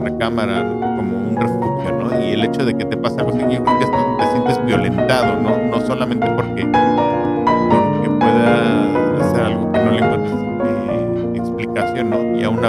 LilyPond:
<<
  \new Staff \with { instrumentName = "Upright piano" } { \time 6/8 \key ees \minor \tempo 4. = 77 <ges' ees''>4 <aes' f''>8 <bes' ges''>4 <ces'' aes''>8 | <des'' bes''>8 <f' des''>8 <ges' ees''>8 <bes' f''>4 r8 | <aes' ees''>8 <ges' ees''>8 <ees'' ces'''>8 <des'' bes''>8 <ces'' aes''>8 <bes' ges''>8 | <aes' f''>8 <ges' dis''>8 <aes' f''>8 <a' dis''>4. |
<bes' f''>4 <ces'' aes''>8 <d'' bes''>4 <ees'' ces'''>8 | <d'' bes''>4 <ces'' aes''>8 <aes' f''>4 <ees' ces''>8 | <f' des''>4 <ges' ees''>8 <aes' f''>4 <f' des''>8 | <f' d''>4. f''8 ees''8. ces''16 | }
  \new Staff \with { instrumentName = "Upright piano" } { \time 6/8 \key ees \minor ees,16 bes,16 bes16 ges'16 bes16 ges'16 bes16 ges'16 bes16 ges16 bes,16 ges16 | des,16 des16 bes16 des'16 bes16 f16 des16 bes16 des'16 bes16 f16 des16 | ces,16 ces16 ces'16 ees'16 ces'16 aes16 ces16 ces'16 ees'16 ces'16 aes16 ces16 | b,,16 b,16 a16 dis'16 a16 b,16 a16 b,16 dis'16 a16 b,16 a16 |
bes,,16 f,16 bes16 d'16 f'16 d'16 bes16 f'16 d'16 bes16 f16 f,16 | aes,16 d16 bes16 d'16 bes16 f16 d16 bes16 d'16 bes16 f16 d16 | ges,16 ees16 bes16 ees'16 bes16 ges16 aes,,16 aes,16 ces'16 f'16 ces'16 f'16 | bes,,16 f,16 bes16 f'16 bes16 f'16 bes16 f'16 bes16 f16 f,16 f16 | }
>>